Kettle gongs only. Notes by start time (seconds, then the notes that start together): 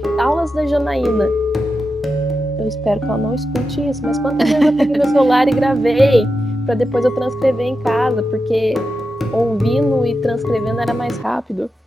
Already playing: C#2
0.03 G#4
1.03 D4
2.03 D3
3.04 D4
4.05 D4
5.04 D4
5.99 A2
6.93 D4
7.85 A4
8.73 D4
9.61 C#3
10.46 D4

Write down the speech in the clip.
Aulas da Janaína. Eu espero que ela não escute isso, mas quantas vezes eu peguei meu celular e gravei para depois eu transcrever em casa, porque ouvindo e transcrevendo era mais rápido